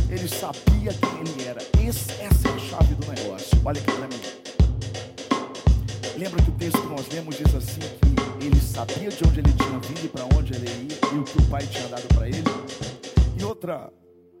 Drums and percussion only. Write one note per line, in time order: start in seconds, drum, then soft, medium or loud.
0.17 closed hi-hat medium
0.32 closed hi-hat medium
0.53 closed hi-hat soft
0.67 kick medium
0.67 closed hi-hat medium
0.90 closed hi-hat medium
1.03 cross-stick loud
1.03 closed hi-hat medium
1.26 closed hi-hat medium
1.39 closed hi-hat medium
1.59 closed hi-hat medium
1.74 kick loud
1.74 closed hi-hat medium
1.96 closed hi-hat medium
2.09 closed hi-hat medium
2.31 kick medium
2.31 closed hi-hat medium
2.45 cross-stick loud
2.45 closed hi-hat loud
2.68 closed hi-hat soft
2.81 kick medium
2.81 closed hi-hat medium
3.02 closed hi-hat soft
3.16 closed hi-hat medium
3.38 closed hi-hat medium
3.51 kick medium
3.51 closed hi-hat medium
3.75 closed hi-hat medium
3.88 cross-stick loud
3.88 closed hi-hat medium
4.11 closed hi-hat medium
4.24 closed hi-hat medium
4.45 closed hi-hat medium
4.60 kick loud
4.60 closed hi-hat medium
4.82 closed hi-hat medium
4.94 closed hi-hat medium
5.18 closed hi-hat medium
5.31 cross-stick loud
5.31 closed hi-hat loud
5.55 closed hi-hat soft
5.67 kick medium
5.67 closed hi-hat medium
5.88 closed hi-hat medium
6.03 closed hi-hat medium
6.25 closed hi-hat medium
6.38 kick medium
6.38 closed hi-hat medium
6.61 closed hi-hat medium
6.74 cross-stick loud
6.74 closed hi-hat medium
6.97 closed hi-hat medium
7.10 closed hi-hat medium
7.31 closed hi-hat medium
7.45 kick loud
7.45 closed hi-hat medium
7.68 closed hi-hat medium
7.81 closed hi-hat medium
8.03 kick medium
8.03 closed hi-hat soft
8.17 cross-stick loud
8.17 closed hi-hat loud
8.41 closed hi-hat soft
8.53 kick medium
8.53 closed hi-hat medium
8.74 closed hi-hat soft
8.89 closed hi-hat loud
9.11 closed hi-hat medium
9.24 kick medium
9.24 closed hi-hat medium
9.45 kick medium
9.45 closed hi-hat medium
9.60 cross-stick loud
9.60 closed hi-hat medium
9.83 closed hi-hat medium
9.96 closed hi-hat medium
10.17 closed hi-hat medium
10.31 kick loud
10.31 closed hi-hat medium
10.31 maracas medium
10.53 closed hi-hat medium
10.53 maracas soft
10.66 closed hi-hat medium
10.66 maracas soft
10.89 closed hi-hat soft
10.89 maracas soft
11.02 cross-stick loud
11.02 closed hi-hat loud
11.02 maracas medium
11.25 closed hi-hat medium
11.25 maracas soft
11.38 kick medium
11.38 closed hi-hat medium
11.38 low conga medium
11.38 maracas soft
11.60 closed hi-hat medium
11.60 maracas soft
11.74 closed hi-hat medium
11.74 maracas medium
11.97 closed hi-hat medium
11.97 maracas soft
12.10 kick medium
12.10 closed hi-hat medium
12.10 maracas soft
12.32 closed hi-hat medium
12.32 high conga medium
12.32 maracas soft
12.45 cross-stick loud
12.45 closed hi-hat medium
12.45 maracas medium
12.67 closed hi-hat medium
12.67 maracas soft
12.81 closed hi-hat medium
12.81 low conga medium
12.81 maracas soft
13.03 closed hi-hat soft
13.03 maracas soft
13.16 kick medium
13.16 closed hi-hat medium
13.16 maracas medium
13.39 closed hi-hat medium
13.39 maracas soft